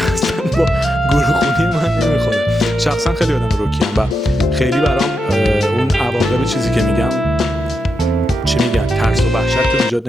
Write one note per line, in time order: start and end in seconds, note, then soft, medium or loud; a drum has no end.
0.00 1.97 E3 medium
0.00 1.96 F3 medium
0.00 1.97 C4 medium
0.00 1.98 G4 medium
0.00 0.41 A4 medium
0.00 1.99 A4 medium
0.08 kick medium
0.22 snare medium
0.22 closed hi-hat medium
0.40 0.56 C5 medium
0.51 1.37 C2 medium
0.51 0.86 E5 medium
0.51 closed hi-hat medium
0.67 kick medium
0.82 1.75 F5 loud
0.82 closed hi-hat medium
1.11 kick medium
1.11 closed hi-hat medium
1.41 muted fingered electric bass stroke soft
1.41 snare medium
1.41 closed hi-hat medium
1.57 1.69 A1 medium
1.71 2.03 E5 medium
1.71 open hi-hat medium
1.86 2.01 A1 medium
1.98 2.25 A#1 loud
1.98 4.05 A#3 medium
1.98 4.05 F4 soft
1.98 4.06 A4 soft
1.98 4.06 C5 soft
1.98 2.31 D5 loud
1.98 closed hi-hat medium
2.02 4.07 D5 medium
2.32 2.63 D5 medium
2.32 closed hi-hat medium
2.47 2.94 A1 medium
2.60 2.90 A#4 medium
2.60 snare medium
2.60 closed hi-hat medium
2.91 3.23 A#4 medium
2.91 closed hi-hat medium
3.06 kick medium
3.21 3.45 A#1 medium
3.21 4.11 A4 medium
3.21 closed hi-hat medium
3.51 kick medium
3.51 closed hi-hat medium
3.65 3.77 D2 medium
3.81 snare loud
3.81 closed hi-hat medium
3.96 4.07 C2 medium
3.96 kick medium
4.10 4.40 A#3 soft
4.10 4.40 F4 soft
4.10 4.41 A4 soft
4.10 4.41 C5 soft
4.10 4.41 D5 medium
4.10 open hi-hat medium
4.26 4.38 C2 medium
4.26 kick medium
4.39 4.64 D2 medium
4.39 6.15 D3 medium
4.39 6.16 D4 medium
4.39 6.17 F4 medium
4.39 6.17 G4 medium
4.39 6.16 E5 medium
4.39 kick medium
4.39 closed hi-hat medium
4.43 6.18 C5 medium
4.72 5.19 F4 medium
4.72 closed hi-hat medium
4.86 kick medium
4.99 snare medium
4.99 closed hi-hat medium
5.17 5.34 A4 medium
5.29 6.15 G2 medium
5.29 5.61 G4 medium
5.29 closed hi-hat medium
5.46 kick medium
5.61 5.75 A4 medium
5.61 closed hi-hat medium
5.78 5.84 A4 medium
5.90 6.20 G4 medium
5.90 kick medium
5.90 closed hi-hat medium
6.19 6.32 G1 medium
6.19 6.77 G3 medium
6.19 6.79 D4 medium
6.19 6.80 E4 medium
6.19 6.80 F4 medium
6.19 6.80 A4 medium
6.19 6.80 B4 medium
6.19 snare loud
6.19 closed hi-hat medium
6.24 6.55 A4 medium
6.35 6.47 A1 medium
6.50 8.60 E4 medium
6.50 open hi-hat medium
6.64 6.76 B1 medium
6.78 7.03 C2 loud
6.78 9.14 C3 medium
6.78 9.14 G3 soft
6.78 9.15 D4 medium
6.78 9.15 E4 soft
6.78 6.87 A4 soft
6.78 closed hi-hat medium
6.88 9.19 A#4 medium
7.11 closed hi-hat medium
7.25 7.72 D2 medium
7.39 snare loud
7.39 closed hi-hat medium
7.70 closed hi-hat medium
7.85 kick medium
7.99 8.23 E2 medium
7.99 8.28 C4 medium
7.99 8.27 A4 medium
7.99 closed hi-hat medium
8.29 8.44 A#3 medium
8.29 8.43 G4 medium
8.29 muted fingered electric bass stroke soft
8.29 kick medium
8.29 closed hi-hat medium
8.44 8.56 D2 medium
8.44 9.16 G3 soft
8.44 9.15 E4 medium
8.59 snare loud
8.59 closed hi-hat medium
8.74 8.86 C2 medium
8.74 kick medium
8.89 9.01 G1 medium
8.89 9.21 G4 medium
8.89 closed hi-hat medium
9.04 9.16 A1 medium
9.04 kick medium
9.16 9.54 A#1 medium
9.16 9.90 A#3 medium
9.16 9.90 F4 soft
9.16 9.90 G4 soft
9.16 9.90 C5 loud
9.16 9.90 C5 medium
9.16 kick loud
9.16 crash medium
9.21 9.90 C#4 medium
9.48 9.90 A#4 medium
9.48 9.90 A#5 medium
9.48 closed hi-hat medium
9.64 kick medium
9.79 snare loud
9.79 closed hi-hat medium